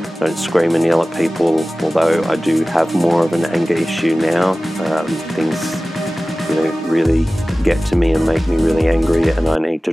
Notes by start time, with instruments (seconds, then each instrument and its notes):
Already playing: analog synth pad D#3
0.04 analog synth pad A#2 G3 D#4 G4, synth pluck G3, supersaw synth G4 D#5, digital synth lead D#5, kick, snare, closed hi-hat, riser, shaker
0.15 digital synth lead D#4, synth pluck D#4, supersaw synth D#4, closed hi-hat, shaker
0.26 synth pluck G3, supersaw synth D#4, digital synth lead D#4, open hi-hat
0.37 synth pluck G3, supersaw synth D#4, digital synth lead D#4, closed hi-hat, shaker
0.48 supersaw synth G4 D#5, digital synth lead D#5, kick, snare, closed hi-hat, shaker
0.59 synth pluck G3, supersaw synth D#4, digital synth lead D#4, closed hi-hat, shaker
0.70 synth pluck G3, supersaw synth D#4, digital synth lead D#4, open hi-hat
0.81 synth pluck D#4, closed hi-hat, shaker
0.92 synth pluck G3, supersaw synth G4 D#5, digital synth lead D#5, kick, snare, closed hi-hat, shaker
1.03 supersaw synth D#4, synth pluck D#4, digital synth lead D#4, closed hi-hat, shaker
1.14 synth pluck G3, supersaw synth D#4, digital synth lead D#4, open hi-hat
1.25 synth pluck G3, supersaw synth D#4, digital synth lead D#4, closed hi-hat, shaker
1.36 supersaw synth G4 D#5, digital synth lead D#5, kick, snare, closed hi-hat, shaker
1.47 synth pluck G3, supersaw synth D#4, digital synth lead D#4, closed hi-hat, shaker
1.58 synth pluck G3, supersaw synth D#4, digital synth lead D#4, open hi-hat
1.69 synth pluck D#4, closed hi-hat, shaker
1.79 synth pluck G3, supersaw synth G4 D#5, digital synth lead D#5, kick, snare, closed hi-hat, shaker
1.90 supersaw synth D#4, synth pluck D#4, digital synth lead D#4, closed hi-hat, shaker
2.02 synth pluck G3, supersaw synth D#4, digital synth lead D#4, open hi-hat
2.12 synth pluck G3, supersaw synth D#4, digital synth lead D#4, closed hi-hat, shaker
2.23 synth pluck G3, supersaw synth G4 D#5, digital synth lead D#5, kick, snare, closed hi-hat, shaker
2.34 synth pluck G3, digital synth lead D#4, supersaw synth D#4, closed hi-hat, shaker
2.45 synth pluck G3, digital synth lead D#4, supersaw synth D#4, open hi-hat
2.56 synth pluck D#4, closed hi-hat, shaker
2.67 synth pluck G3, supersaw synth G4 D#5, digital synth lead D#5, kick, snare, closed hi-hat, shaker
2.78 synth pluck D#4, digital synth lead D#4, supersaw synth D#4, closed hi-hat, shaker
2.89 synth pluck G3, digital synth lead D#4, supersaw synth D#4, open hi-hat
3.00 synth pluck G3, digital synth lead D#4, supersaw synth D#4, closed hi-hat, shaker
3.11 synth pluck G3, supersaw synth G4 D#5, digital synth lead D#5, kick, snare, closed hi-hat, shaker
3.22 synth pluck G3, digital synth lead D#4, supersaw synth D#4, closed hi-hat, shaker
3.33 synth pluck G3, digital synth lead D#4, supersaw synth D#4, open hi-hat
3.44 synth pluck D#4, closed hi-hat, shaker
3.55 synth pluck G3, supersaw synth G4 D#5, digital synth lead D#5, kick, snare, closed hi-hat, shaker
3.66 digital synth lead D#4, synth pluck D#4, supersaw synth D#4, closed hi-hat, shaker
3.77 synth pluck G3, digital synth lead D#4, supersaw synth D#4, snare, open hi-hat
3.88 synth pluck G3, digital synth lead D#4, supersaw synth D#4, closed hi-hat, shaker
3.98 supersaw synth G4 D#5, digital synth lead D#5, kick, snare, closed hi-hat, shaker
4.09 digital synth lead D#4, supersaw synth D#4, synth pluck D#4, closed hi-hat, shaker
4.20 synth pluck G3, supersaw synth D#4, digital synth lead D#4, snare, open hi-hat
4.31 synth pluck G3, supersaw synth D#4, digital synth lead D#4, closed hi-hat, shaker
4.42 synth pluck G3, supersaw synth G4 D#5, digital synth lead D#5, kick, snare, closed hi-hat, shaker
4.53 supersaw synth D#4, synth pluck D#4, digital synth lead D#4, closed hi-hat, shaker
4.64 synth pluck G3, supersaw synth D#4, digital synth lead D#4, snare, open hi-hat
4.75 synth pluck G3, supersaw synth D#4, digital synth lead D#4, closed hi-hat, shaker
4.86 synth pluck G3, supersaw synth G4 D#5, digital synth lead D#5, kick, snare, closed hi-hat, shaker
4.97 digital synth lead D#4, supersaw synth D#4, synth pluck D#4, closed hi-hat, shaker
5.08 synth pluck G3, digital synth lead D#4, supersaw synth D#4, snare, open hi-hat
5.19 synth pluck G3, digital synth lead D#4, supersaw synth D#4, closed hi-hat, shaker
5.30 synth pluck G3, supersaw synth G4 D#5, digital synth lead D#5, kick, snare, closed hi-hat, shaker
5.41 synth pluck D#4, digital synth lead D#4, supersaw synth D#4, snare, closed hi-hat, shaker
5.52 synth pluck G3, supersaw synth G4 D#5, digital synth lead D#5, snare, open hi-hat
5.63 synth pluck D#4, digital synth lead D#4, supersaw synth D#4, snare, closed hi-hat, shaker
5.74 synth pluck G3, supersaw synth G4 D#5, digital synth lead D#5, kick, snare, closed hi-hat, shaker
5.85 digital synth lead D#4, synth pluck D#4, supersaw synth D#4, snare, closed hi-hat, shaker
5.96 synth pluck G3, supersaw synth G4 D#5, digital synth lead D#5, snare, open hi-hat
6.07 digital synth lead D#4, supersaw synth D#4, synth pluck D#4, snare, closed hi-hat, shaker
6.17 synth pluck G3, supersaw synth G4 D#5, digital synth lead D#5, kick, snare, closed hi-hat, shaker
6.28 digital synth lead D#4, synth pluck D#4, supersaw synth D#4, snare, closed hi-hat, shaker
6.39 synth pluck G3, supersaw synth G4 D#5, digital synth lead D#5, snare, open hi-hat
6.50 digital synth lead D#4, synth pluck D#4, supersaw synth D#4, snare, closed hi-hat, shaker
6.61 supersaw synth G4 D#5
6.73 supersaw synth D#4
6.83 supersaw synth G4 D#5
6.94 supersaw synth D#4
7.05 analog synth pad B2 D#3 G#3 D#4 G#4, synth pluck G#3, supersaw synth G#4 B4, digital synth lead B4, kick, closed hi-hat, crash, sub drop, shaker
7.16 digital synth lead D#4, synth pluck D#4, supersaw synth D#4, shaker
7.27 analog synth bass G#1, synth pluck G#3, supersaw synth D#4, digital synth lead D#4, open hi-hat
7.38 synth pluck G#3, supersaw synth D#4, digital synth lead D#4, closed hi-hat, shaker
7.49 synth pluck G3, supersaw synth A#4 C#5, digital synth lead C#5, kick, snare, closed hi-hat, shaker
7.60 synth pluck G#3, supersaw synth D#4, digital synth lead D#4, shaker
7.71 analog synth bass G#1, synth pluck G#3, supersaw synth D#4, digital synth lead D#4, open hi-hat
7.82 synth pluck D#4, closed hi-hat, shaker
7.93 synth pluck G#3, digital synth lead D#4, supersaw synth D#4, kick, closed hi-hat, shaker
8.04 synth pluck G#3, digital synth lead D#4, supersaw synth D#4, shaker
8.15 analog synth bass G#1, synth pluck G3, supersaw synth B4 D#5, digital synth lead D#5, open hi-hat
8.26 synth pluck G#3, digital synth lead D#4, supersaw synth D#4, closed hi-hat, shaker
8.37 synth pluck G#3, digital synth lead D#4, supersaw synth D#4, kick, snare, closed hi-hat, shaker
8.48 synth pluck D#4, supersaw synth B4 D#5, digital synth lead D#5, shaker
8.59 analog synth bass G#1, synth pluck G#3, supersaw synth D#4, digital synth lead D#4, open hi-hat
8.69 synth pluck G#3, supersaw synth D#4, digital synth lead D#4, closed hi-hat, shaker
8.80 synth pluck G3, supersaw synth B4 D#5, digital synth lead D#5, kick, closed hi-hat, shaker
8.91 synth pluck G#3, supersaw synth G#4, digital synth lead G#4, shaker
9.02 analog synth bass G#1, synth pluck G#3, supersaw synth G#4, digital synth lead G#4, open hi-hat
9.13 synth pluck D#4, supersaw synth G#4, digital synth lead G#4, closed hi-hat, shaker
9.24 synth pluck G#3, supersaw synth B4 D#5, digital synth lead D#5, kick, snare, closed hi-hat, shaker
9.35 synth pluck G#3, digital synth lead G#4, supersaw synth G#4, shaker
9.46 analog synth bass G#1, synth pluck G3, digital synth lead G#4, supersaw synth G#4, open hi-hat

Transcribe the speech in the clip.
Don't scream and yell at people, although I do have more of an anger issue now. Um, things, you know, really get to me and make me really angry, and I need to